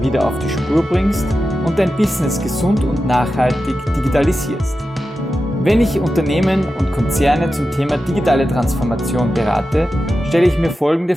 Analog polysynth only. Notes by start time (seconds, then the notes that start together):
Already playing: D3 F#3 A3 C#4 E4
0.40 D3 F#3 A3 C#4 E4
1.13 D3 F#3 A3 C#4 E4
2.23 D3 F#3 A3 B3 C#4
2.76 D3 F#3 A3 B3 C#4
3.32 D3 F#3 A3 B3 C#4
4.06 D3 F#3 A3 B3 C#4
5.15 D3 F#3 A3 B3 C#4
5.69 D3 F#3 A3 C#4 E4
6.25 D3 F#3 A3 C#4 E4
6.98 D3 F#3 A3 C#4 E4
8.08 D3 F#3 A3 B3 C#4
8.61 D3 F#3 A3 B3 C#4
9.18 D3 F#3 A3 B3 C#4
9.91 C#3 D3 F#3 A3 B3
10.64 D3 F#3 A3 B3 C#4